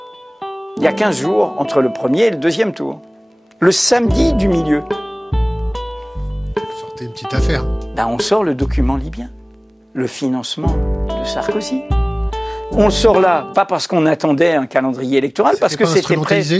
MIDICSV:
0, 0, Header, 1, 5, 480
1, 0, Start_track
1, 0, Key_signature, 1, "major"
1, 0, Tempo, 821918
1, 468, Time_signature, 4, 2, 24, 8
1, 7935, End_track
2, 0, Start_track
2, 0, Title_t, "Upright piano"
2, 0, Program_c, 0, 0
2, 0, Control_c, 0, 64, 127
2, 0, Note_on_c, 0, 55, 57
2, 0, Note_on_c, 0, 62, 59
2, 0, Note_on_c, 0, 69, 57
2, 0, Note_on_c, 0, 71, 65
2, 0, Note_on_c, 0, 78, 54
2, 434, Note_off_c, 0, 55, 0
2, 442, Note_off_c, 0, 62, 0
2, 446, Note_on_c, 0, 57, 65
2, 448, Note_off_c, 0, 78, 0
2, 455, Note_off_c, 0, 69, 0
2, 461, Note_on_c, 0, 64, 57
2, 462, Note_off_c, 0, 71, 0
2, 475, Control_c, 0, 64, 0
2, 475, Note_on_c, 0, 55, 54
2, 488, Note_on_c, 0, 71, 56
2, 504, Note_on_c, 0, 72, 68
2, 562, Control_c, 0, 64, 127
2, 2354, Note_off_c, 0, 57, 0
2, 2357, Note_off_c, 0, 55, 0
2, 2361, Note_off_c, 0, 64, 0
2, 2366, Note_on_c, 0, 55, 63
2, 2375, Note_off_c, 0, 71, 0
2, 2379, Note_on_c, 0, 62, 59
2, 2383, Note_off_c, 0, 72, 0
2, 2395, Control_c, 0, 64, 0
2, 2396, Note_on_c, 0, 78, 59
2, 2409, Note_on_c, 0, 69, 54
2, 2424, Note_on_c, 0, 71, 71
2, 2493, Control_c, 0, 64, 127
2, 4274, Note_off_c, 0, 55, 0
2, 4280, Note_off_c, 0, 62, 0
2, 4286, Note_on_c, 0, 57, 67
2, 4288, Note_off_c, 0, 78, 0
2, 4295, Note_off_c, 0, 69, 0
2, 4301, Note_on_c, 0, 64, 56
2, 4303, Note_off_c, 0, 71, 0
2, 4316, Control_c, 0, 64, 0
2, 4316, Note_on_c, 0, 67, 62
2, 4331, Note_on_c, 0, 71, 56
2, 4343, Note_on_c, 0, 72, 66
2, 4429, Control_c, 0, 64, 127
2, 6193, Note_off_c, 0, 57, 0
2, 6201, Note_off_c, 0, 64, 0
2, 6207, Note_on_c, 0, 55, 85
2, 6209, Note_off_c, 0, 67, 0
2, 6216, Note_off_c, 0, 71, 0
2, 6221, Note_on_c, 0, 62, 71
2, 6222, Note_off_c, 0, 72, 0
2, 6234, Control_c, 0, 64, 0
2, 6234, Note_on_c, 0, 78, 73
2, 6250, Note_on_c, 0, 69, 81
2, 6265, Note_on_c, 0, 71, 86
2, 6328, Control_c, 0, 64, 127
2, 7394, Note_off_c, 0, 55, 0
2, 7401, Note_off_c, 0, 62, 0
2, 7408, Note_off_c, 0, 78, 0
2, 7416, Note_off_c, 0, 69, 0
2, 7421, Note_on_c, 0, 55, 51
2, 7423, Note_off_c, 0, 71, 0
2, 7428, Note_on_c, 0, 62, 43
2, 7435, Note_on_c, 0, 78, 45
2, 7442, Note_on_c, 0, 69, 45
2, 7449, Note_on_c, 0, 73, 44
2, 7487, Note_off_c, 0, 73, 0
2, 7488, Note_on_c, 0, 74, 55
2, 7935, Note_off_c, 0, 55, 0
2, 7935, Note_off_c, 0, 62, 0
2, 7935, Note_off_c, 0, 69, 0
2, 7935, Note_off_c, 0, 74, 0
2, 7935, Note_off_c, 0, 78, 0
2, 7935, End_track
3, 0, Start_track
3, 0, Title_t, "Clean electric guitar"
3, 0, Program_c, 1, 27
3, 0, Note_on_c, 1, 71, 102
3, 211, Note_off_c, 1, 71, 0
3, 243, Note_on_c, 1, 67, 81
3, 481, Note_off_c, 1, 67, 0
3, 483, Note_on_c, 1, 69, 98
3, 722, Note_off_c, 1, 69, 0
3, 725, Note_on_c, 1, 66, 83
3, 963, Note_off_c, 1, 66, 0
3, 963, Note_on_c, 1, 64, 73
3, 1652, Note_off_c, 1, 64, 0
3, 2399, Note_on_c, 1, 64, 88
3, 2617, Note_off_c, 1, 64, 0
3, 2637, Note_on_c, 1, 66, 80
3, 2856, Note_off_c, 1, 66, 0
3, 2874, Note_on_c, 1, 67, 82
3, 3115, Note_off_c, 1, 67, 0
3, 3117, Note_on_c, 1, 69, 87
3, 3336, Note_off_c, 1, 69, 0
3, 3359, Note_on_c, 1, 71, 95
3, 3832, Note_off_c, 1, 71, 0
3, 3835, Note_on_c, 1, 69, 90
3, 4229, Note_off_c, 1, 69, 0
3, 4231, Note_on_c, 1, 67, 80
3, 5729, Note_off_c, 1, 67, 0
3, 6478, Note_on_c, 1, 64, 96
3, 6718, Note_on_c, 1, 62, 92
3, 6720, Note_off_c, 1, 64, 0
3, 6957, Note_on_c, 1, 67, 98
3, 6960, Note_off_c, 1, 62, 0
3, 7176, Note_off_c, 1, 67, 0
3, 7199, Note_on_c, 1, 69, 110
3, 7650, Note_off_c, 1, 69, 0
3, 7678, Note_on_c, 1, 67, 105
3, 7917, Note_off_c, 1, 67, 0
3, 7935, End_track
4, 0, Start_track
4, 0, Title_t, "Sub bass"
4, 0, Program_c, 2, 38
4, 2389, Note_on_c, 2, 31, 98
4, 2602, Note_off_c, 2, 31, 0
4, 3111, Note_on_c, 2, 33, 90
4, 3323, Note_off_c, 2, 33, 0
4, 3592, Note_on_c, 2, 31, 93
4, 3803, Note_off_c, 2, 31, 0
4, 4309, Note_on_c, 2, 33, 107
4, 4522, Note_off_c, 2, 33, 0
4, 5030, Note_on_c, 2, 35, 86
4, 5242, Note_off_c, 2, 35, 0
4, 6230, Note_on_c, 2, 31, 103
4, 6442, Note_off_c, 2, 31, 0
4, 6952, Note_on_c, 2, 33, 92
4, 7163, Note_off_c, 2, 33, 0
4, 7429, Note_on_c, 2, 31, 96
4, 7642, Note_off_c, 2, 31, 0
4, 7935, End_track
5, 0, Start_track
5, 0, Title_t, "Drums"
5, 2387, Note_on_c, 9, 36, 104
5, 2397, Note_on_c, 9, 42, 80
5, 2445, Note_off_c, 9, 36, 0
5, 2456, Note_off_c, 9, 42, 0
5, 2643, Note_on_c, 9, 42, 35
5, 2701, Note_off_c, 9, 42, 0
5, 2866, Note_on_c, 9, 37, 93
5, 2882, Note_on_c, 9, 42, 51
5, 2924, Note_off_c, 9, 37, 0
5, 2940, Note_off_c, 9, 42, 0
5, 3110, Note_on_c, 9, 36, 102
5, 3168, Note_off_c, 9, 36, 0
5, 3361, Note_on_c, 9, 42, 74
5, 3419, Note_off_c, 9, 42, 0
5, 3834, Note_on_c, 9, 37, 112
5, 3844, Note_on_c, 9, 42, 61
5, 3893, Note_off_c, 9, 37, 0
5, 3902, Note_off_c, 9, 42, 0
5, 4307, Note_on_c, 9, 36, 111
5, 4317, Note_on_c, 9, 42, 77
5, 4365, Note_off_c, 9, 36, 0
5, 4375, Note_off_c, 9, 42, 0
5, 4563, Note_on_c, 9, 42, 34
5, 4622, Note_off_c, 9, 42, 0
5, 4785, Note_on_c, 9, 37, 102
5, 4801, Note_on_c, 9, 42, 49
5, 4843, Note_off_c, 9, 37, 0
5, 4859, Note_off_c, 9, 42, 0
5, 5030, Note_on_c, 9, 36, 100
5, 5035, Note_on_c, 9, 42, 51
5, 5088, Note_off_c, 9, 36, 0
5, 5094, Note_off_c, 9, 42, 0
5, 6227, Note_on_c, 9, 36, 117
5, 6239, Note_on_c, 9, 42, 86
5, 6285, Note_off_c, 9, 36, 0
5, 6297, Note_off_c, 9, 42, 0
5, 6483, Note_on_c, 9, 42, 36
5, 6483, Note_on_c, 9, 82, 35
5, 6542, Note_off_c, 9, 42, 0
5, 6542, Note_off_c, 9, 82, 0
5, 6707, Note_on_c, 9, 37, 104
5, 6722, Note_on_c, 9, 42, 60
5, 6765, Note_off_c, 9, 37, 0
5, 6781, Note_off_c, 9, 42, 0
5, 6950, Note_on_c, 9, 36, 100
5, 6956, Note_on_c, 9, 82, 55
5, 7008, Note_off_c, 9, 36, 0
5, 7014, Note_off_c, 9, 82, 0
5, 7201, Note_on_c, 9, 42, 78
5, 7259, Note_off_c, 9, 42, 0
5, 7430, Note_on_c, 9, 82, 55
5, 7488, Note_off_c, 9, 82, 0
5, 7675, Note_on_c, 9, 37, 117
5, 7684, Note_on_c, 9, 42, 73
5, 7733, Note_off_c, 9, 37, 0
5, 7743, Note_off_c, 9, 42, 0
5, 7909, Note_on_c, 9, 82, 55
5, 7935, Note_off_c, 9, 82, 0
5, 7935, End_track
0, 0, End_of_file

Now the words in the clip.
Il y a 15 jours entre le premier et le deuxième tour. Le samedi du milieu. Sortez une petite affaire. Ben, on sort le document libyen, le financement de Sarkozy. On sort là, pas parce qu'on attendait un calendrier électoral, parce que c'était prêt.